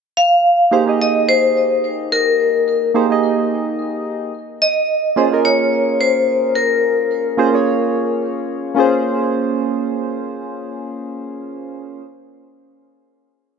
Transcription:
0.17 0.68 F5 loud
0.71 0.83 A#3 medium
0.71 0.84 D#4 medium
0.71 0.84 G4 medium
0.71 0.84 G#4 medium
0.71 0.84 C5 medium
0.86 2.90 A#3 medium
0.86 2.91 D#4 medium
0.86 2.91 G4 medium
0.86 2.91 G#4 medium
0.86 2.92 D#5 medium
1.02 1.29 D#5 loud
1.29 1.80 C5 medium
2.12 2.91 A#4 loud
2.94 3.06 A#3 medium
2.94 3.06 D#4 medium
2.94 3.06 G4 medium
2.94 3.07 G#4 medium
2.94 3.07 C5 medium
3.09 4.31 A#3 medium
3.09 4.32 D#4 medium
3.09 4.32 G4 medium
3.09 4.32 G#4 medium
3.09 4.33 D#5 medium
4.62 5.47 D#5 loud
5.16 5.28 A#3 medium
5.16 5.28 C#4 medium
5.16 5.28 F4 medium
5.16 5.29 G#4 medium
5.16 5.29 C5 medium
5.30 7.35 A#3 medium
5.30 7.35 C#4 medium
5.30 7.36 F4 medium
5.30 7.36 G#4 medium
5.30 7.36 A#4 medium
5.45 6.02 C#5 medium
6.01 6.57 C5 loud
6.55 8.18 A#4 medium
7.37 7.50 A#3 medium
7.37 7.50 C#4 medium
7.37 7.50 F4 medium
7.37 7.50 G#4 medium
7.37 7.51 C5 medium
7.52 8.73 A#3 medium
7.52 8.75 C#4 medium
7.52 8.76 F4 medium
7.52 8.76 G#4 medium
7.52 8.76 C#5 medium
8.75 12.01 A#3 medium
8.75 12.02 C#4 medium
8.75 12.03 F4 medium
8.75 12.04 G#4 medium
8.80 12.06 C5 medium

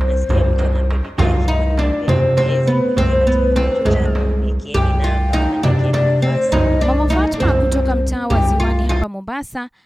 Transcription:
0.00 0.24 C2 medium
0.00 0.85 C4 medium
0.00 0.88 C5 medium
0.00 darbuka tek medium
0.29 1.02 C2 loud
0.29 frame drum medium
0.29 darbuka dum loud
0.59 darbuka tek medium
0.59 frame drum medium
0.76 darbuka ka medium
0.91 darbuka tek medium
1.05 darbuka ka medium
1.18 1.91 C2 loud
1.18 1.47 F4 medium
1.18 1.47 F5 medium
1.18 1.22 G5 medium
1.18 frame drum medium
1.18 darbuka dum medium
1.47 1.78 D#4 medium
1.47 1.53 F5 medium
1.52 1.78 D#5 medium
1.78 2.08 D4 medium
1.78 1.84 D#5 medium
1.78 darbuka tek medium
1.78 frame drum medium
1.83 2.11 D5 medium
2.08 2.80 C3 medium
2.08 2.36 C4 medium
2.08 2.38 C5 medium
2.08 frame drum medium
2.08 darbuka dum medium
2.37 2.68 C4 medium
2.37 2.68 C5 medium
2.37 darbuka tek medium
2.37 frame drum medium
2.67 2.98 B3 medium
2.67 2.99 B4 medium
2.83 darbuka ka soft
2.96 3.69 C2 loud
2.96 3.25 C4 medium
2.96 3.28 C5 medium
2.96 darbuka dum medium
2.96 frame drum medium
3.27 3.57 B3 medium
3.27 3.88 B4 medium
3.56 3.87 C4 medium
3.56 darbuka tek medium
3.56 frame drum medium
3.85 4.58 C2 medium
3.85 4.49 G#3 medium
3.85 4.53 G#4 medium
3.85 frame drum medium
3.85 darbuka dum medium
4.15 darbuka tek medium
4.15 frame drum medium
4.61 darbuka ka soft
4.74 5.47 C2 loud
4.74 5.03 G4 medium
4.74 4.84 G5 medium
4.74 frame drum medium
4.74 darbuka dum medium
4.82 4.91 G#5 medium
4.90 5.66 G5 medium
5.04 5.33 F4 medium
5.33 5.63 D#4 medium
5.33 darbuka tek medium
5.33 frame drum medium
5.63 6.37 C3 loud
5.63 5.93 D4 medium
5.63 5.69 D#5 medium
5.63 frame drum medium
5.63 darbuka dum medium
5.68 5.94 D5 medium
5.93 6.22 D4 medium
5.93 6.22 D5 medium
5.93 darbuka tek medium
5.93 frame drum medium
6.22 6.52 C4 medium
6.22 6.29 D5 medium
6.28 6.55 C5 medium
6.39 darbuka ka soft
6.52 7.25 C2 loud
6.52 6.81 D#4 medium
6.52 6.85 D#5 medium
6.52 frame drum loud
6.52 darbuka dum medium
6.81 7.10 D4 medium
6.81 7.13 D5 medium
6.81 darbuka ka soft
7.10 7.33 D#4 medium
7.10 7.17 F5 medium
7.10 darbuka tek medium
7.10 frame drum medium
7.16 7.40 D#5 medium
7.34 7.41 D4 medium
7.40 8.14 C2 medium
7.40 8.04 C4 medium
7.40 8.04 C5 medium
7.40 frame drum medium
7.40 darbuka dum medium
7.72 darbuka tek medium
7.72 frame drum medium
8.30 9.03 C2 medium
8.30 8.59 G4 medium
8.30 8.60 G5 medium
8.30 frame drum medium
8.30 darbuka dum medium
8.60 8.88 F4 medium
8.60 8.66 G5 medium
8.65 8.88 F5 medium
8.89 9.04 F4 medium
8.89 9.04 F5 medium
8.89 darbuka tek medium
8.89 frame drum medium

